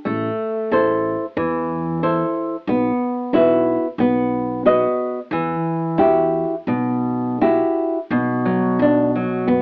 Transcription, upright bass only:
0.06 A1
0.72 A1
1.37 E2
2.68 B1
3.33 B1
3.98 B1
5.31 E2
5.98 E2
6.67 B1
8.11 B1
8.79 B1
9.48 F#2

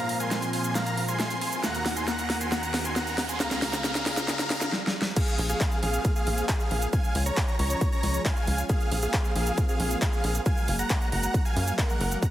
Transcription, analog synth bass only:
5.39 A#1
5.83 A#1
6.27 A#1
6.71 A#1
7.15 C#2
7.59 C#2
8.03 C#2
8.47 C#2
8.91 A#1
9.36 A#1
9.80 A#1
10.24 A#1
10.68 F#1
11.12 F#1
11.56 F#2
12.00 F#1

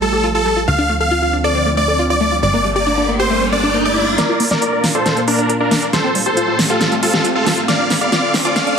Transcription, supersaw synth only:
0.02 A4
0.35 A4
0.68 F5
1.01 F5
1.44 D5
1.77 D5
2.10 D5
2.43 D5
2.76 D5
3.20 C5
3.52 D5
3.85 D5
4.18 A#4 D5
4.51 A#4 D5
4.95 A4 C5
5.28 D4 A#4
5.60 D4 A#4
5.93 A4 C5
6.26 A4 C5
6.70 F4 A4
7.03 F4 A4
7.35 F4 A4
7.68 D5 F5
8.01 D5 F5
8.45 F4 D5
8.56 D5 F5

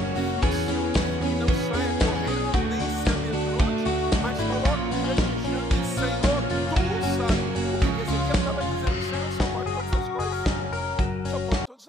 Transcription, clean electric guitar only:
Already playing: F#3 A#3 C#4 F#4
0.16 F#4
0.42 E3 G#4
0.69 C#4
0.96 B3
1.22 C#4
1.48 B3
1.75 G#4
2.01 B3
2.15 C#4
2.28 G#4
2.54 D3 F#4
2.81 D4
3.07 A3
3.33 D4
3.59 A3
3.86 F#4
4.13 D4
4.39 E4
4.52 F#4
4.65 A#2 F4
4.91 B3
5.04 C#4
5.18 A#3
5.44 C#4
5.71 F3
5.97 F4
6.23 C#4
6.51 F4
6.76 F#3 F#4
7.03 C#4
7.29 A#3
7.55 C#4
7.82 C#3
8.08 F4
8.34 C#4
8.60 F4
8.87 F#3
9.14 C#4
9.40 F#4
9.66 G#4
9.79 A#4
9.92 F#4
10.19 G#4
10.32 A#4
10.46 C#4
10.73 A#4
10.99 F#3
11.25 C#4
11.52 F#4

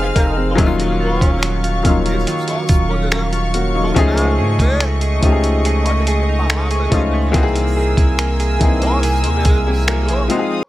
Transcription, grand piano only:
Already playing: F3 G#3 C4 D#4 G4 G#4 C5 D#5 G#5 C6
0.01 F5
0.16 A#4
0.30 D#5
0.37 C4 G#4
0.55 F#3 A#3 C#4 D#4
0.60 E4
0.66 F4
1.83 F#3 A#3 C#4 D#4
1.87 F4
3.12 C#4 A#4
3.54 A#3 F#4
3.75 F#3 D#4
3.94 F3 A3 C#4 D#4
3.99 G#4
5.21 F3 A3 C#4 D#4
5.25 G4
5.32 G#4
6.90 F3 A3 C#4 D#4
6.94 F4
7.32 E3 A#3 C4 D#4
7.36 F#4
7.43 G#4
8.59 E3 A#3 C4 D#4
8.63 G#4
9.67 C4 G#4
9.88 A#4
10.09 E4 C5
10.28 F3 G#3 C4 D#4
10.32 F#4
10.39 G#4

